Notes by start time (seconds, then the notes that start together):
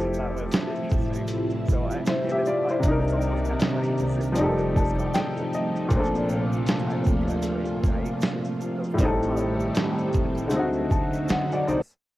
Already playing: F1 C3 F3 G3 A3 C4 E4 G4 A4
0.00 shaker
0.13 shaker
0.37 shaker
0.52 snare, closed hi-hat, shaker
0.75 shaker
0.90 shaker
0.92 A1, kick, shaker
1.13 shaker
1.15 shaker
1.27 closed hi-hat, shaker
1.50 shaker
1.68 kick, shaker
1.70 shaker
1.91 shaker
2.06 E4 C5, snare, closed hi-hat, shaker
2.29 G4 E5, shaker
2.45 F4 D5, shaker
2.69 E4 C5, shaker
2.79 C3 C4, closed hi-hat, shaker
2.83 C2 C3 D#3 A#3 D4 D5, kick
2.88 D#4 A#4
3.08 shaker
3.21 shaker
3.45 shaker
3.59 snare, closed hi-hat, shaker
3.83 shaker
3.97 shaker
3.99 C2, shaker
4.21 shaker
4.23 shaker
4.32 F3 C4, closed hi-hat, shaker
4.36 F1 C3 F3 A3 D#4 D5
4.41 G4 A4
4.58 shaker
4.76 A5, kick, shaker
4.99 shaker
5.14 G5, snare, closed hi-hat, shaker
5.37 shaker
5.53 D#5, shaker
5.76 shaker
5.89 A#1 A#2 F3 A#3 F4, kick, closed hi-hat, shaker
5.94 C4 D4
6.00 A4
6.15 shaker
6.29 shaker
6.52 shaker
6.66 snare, closed hi-hat, shaker
6.90 shaker
7.04 shaker
7.07 D2, kick, shaker
7.28 shaker
7.30 shaker
7.42 closed hi-hat, shaker
7.65 shaker
7.84 kick, shaker
7.86 shaker
8.05 shaker
8.21 snare, closed hi-hat, shaker
8.45 shaker
8.61 shaker
8.84 shaker
8.94 A2 G3
8.98 A1 D#3 G3 A3 C4 D#4 G4, kick, closed hi-hat, shaker
9.05 A4
9.23 shaker
9.37 shaker
9.60 shaker
9.75 snare, closed hi-hat, shaker
9.98 shaker
10.13 A1, kick, shaker
10.37 shaker
10.48 D3 A3, closed hi-hat, shaker
10.53 D2 D3 F#3 C4 D#4
10.59 F#4
10.73 shaker
10.91 D2 A5, kick, shaker
10.93 shaker
11.13 shaker
11.15 shaker
11.28 D3 F#5, snare, closed hi-hat, shaker
11.52 F#4 D5 F#5, shaker
11.67 D2 D#4 C5 D5, shaker